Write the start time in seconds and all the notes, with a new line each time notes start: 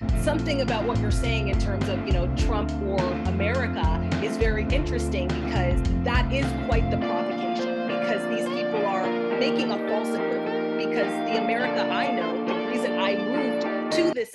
Already playing: A#2
0.09 A#1 D3 A3 C4, kick, closed hi-hat
0.13 F4
0.39 closed hi-hat
0.68 snare, closed hi-hat
0.81 A#2 D3 A3 C4 F4, snare
0.94 A1, closed hi-hat
1.09 A3 C4 F4, kick
1.24 C2, closed hi-hat
1.52 G1 D3 A3 C4 F4, kick, closed hi-hat
1.81 snare, closed hi-hat
1.95 A#2 D3 A3 C4 F4
2.10 C2, kick, closed hi-hat
2.36 D2 D3 A3 C4 D4 F4, kick, closed hi-hat
2.41 C4 F4 A4
2.69 closed hi-hat
2.98 snare, closed hi-hat
3.11 D3 A3 C4 F4, snare
3.25 F2, closed hi-hat
3.40 A3 C4 F4
3.55 closed hi-hat
3.83 F2 D3 A3 C4, kick, closed hi-hat
3.87 F4
4.12 snare, closed hi-hat
4.27 D3 A3 C4 F4
4.41 D2, kick, closed hi-hat
4.67 D2 D3 A3 C4 D4 F4, kick, closed hi-hat
4.72 C4 F4 A4
5.00 closed hi-hat
5.30 snare, closed hi-hat
5.43 D3 A3 C4 F4, snare
5.55 C2, closed hi-hat
5.71 A3 C4 F4, kick
5.85 F2, kick, closed hi-hat
6.14 C2 D3 A3 C4 F4, kick, closed hi-hat
6.42 F5, snare, closed hi-hat
6.58 D3 A3 C4 F4
6.71 F1, kick, closed hi-hat
7.00 G2 D3 F3 A#3 F4 D5
7.31 F5
7.43 A#3 F4
7.47 F3
7.59 C5
7.87 D3 F3 A#3 F4 D5
8.47 D5
8.73 D3 F3 A#3 F4
9.02 D3 F3 A#3 F4 A#4
9.30 D#3 F3 A#3 D#4 G4
9.59 A4
9.73 A#3 D#4 G4
9.89 A#4
10.17 F3 A#3 D#4 G4
10.47 A#4
11.02 F3 A#3 D#4 F5
11.06 G4
11.31 F3 A#3 D4 A4
11.61 A#2 D3 F3 A#3 D4 A4 D5
11.91 F5
12.04 A#3 D4 A4
12.08 F3
12.21 C5
12.46 F3 A#3 D4 A4 D5
13.07 D5
13.34 F3 A#3 D4 A4
13.62 F3 A#3 D#4 G4
13.90 D#3 F3 A#3 D#4 G4 D#5